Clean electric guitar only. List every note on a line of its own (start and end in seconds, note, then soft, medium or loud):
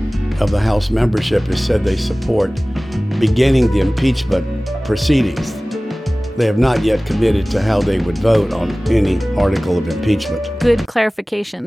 0.12 0.31 A3 medium
0.12 0.32 B3 medium
0.12 0.32 D4 medium
0.12 0.33 F#4 medium
1.50 2.71 G#3 medium
1.50 2.72 B3 medium
1.50 2.72 E4 medium
1.55 2.73 F#4 medium
2.75 3.25 G#3 medium
2.75 3.25 B3 medium
2.75 3.26 E4 medium
2.75 3.26 F#4 medium
4.32 4.61 A3 medium
4.32 4.61 B3 medium
4.32 4.61 D4 medium
4.32 4.62 F#4 medium
5.20 5.67 A3 medium
5.20 5.68 B3 medium
5.20 5.68 D4 medium
5.20 5.68 F#4 loud
5.71 5.90 A3 medium
5.71 5.90 B3 medium
5.71 5.91 D4 medium
5.71 5.91 F#4 medium
7.10 8.46 A3 medium
7.10 8.47 B3 medium
7.10 8.47 C#4 medium
7.14 8.48 G#4 medium
8.49 9.86 A3 loud
8.49 9.86 B3 medium
8.49 9.87 D4 medium
8.54 9.88 F#4 loud
9.90 10.19 A3 medium
9.90 10.19 B3 medium
9.90 10.20 D4 medium
9.90 10.20 F#4 medium
10.77 10.86 A3 loud
10.77 10.86 B3 medium
10.77 10.86 D4 medium
10.77 10.86 F#4 loud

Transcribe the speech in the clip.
of the House membership has said they support beginning the impeachment proceedings they have not yet committed to how they would vote on any article of impeachment. Good clarification.